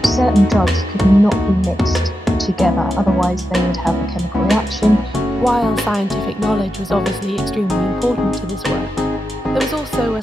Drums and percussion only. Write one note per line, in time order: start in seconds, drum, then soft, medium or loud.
0.04 kick loud
0.04 closed hi-hat medium
0.36 closed hi-hat medium
0.52 kick loud
0.67 cross-stick medium
0.67 snare loud
0.67 closed hi-hat medium
1.00 kick loud
1.00 closed hi-hat medium
1.32 kick loud
1.32 closed hi-hat medium
1.64 closed hi-hat medium
1.79 kick loud
1.95 cross-stick medium
1.95 snare medium
1.95 closed hi-hat medium
2.27 kick loud
2.27 closed hi-hat medium
2.59 closed hi-hat medium
2.91 closed hi-hat medium
3.23 closed hi-hat medium
3.39 closed hi-hat medium
3.54 cross-stick medium
3.54 snare loud
3.54 closed hi-hat medium
3.87 closed hi-hat medium
4.19 closed hi-hat medium
4.50 cross-stick medium
4.50 snare loud
4.50 closed hi-hat medium
4.67 closed hi-hat soft
4.83 closed hi-hat medium
5.15 closed hi-hat medium
5.47 closed hi-hat medium
5.78 cross-stick medium
5.78 snare loud
5.78 closed hi-hat medium
5.94 closed hi-hat medium
6.10 closed hi-hat medium
6.43 closed hi-hat medium
6.74 closed hi-hat medium
7.06 cross-stick medium
7.06 snare medium
7.06 closed hi-hat medium
7.22 closed hi-hat soft
7.38 closed hi-hat medium
7.70 closed hi-hat medium
8.02 closed hi-hat medium
8.33 closed hi-hat medium
8.49 closed hi-hat medium
8.65 cross-stick medium
8.65 snare loud
8.65 closed hi-hat medium
8.98 closed hi-hat medium
9.30 closed hi-hat medium
9.60 cross-stick medium
9.60 snare loud
9.60 closed hi-hat medium
9.77 closed hi-hat soft
9.93 closed hi-hat medium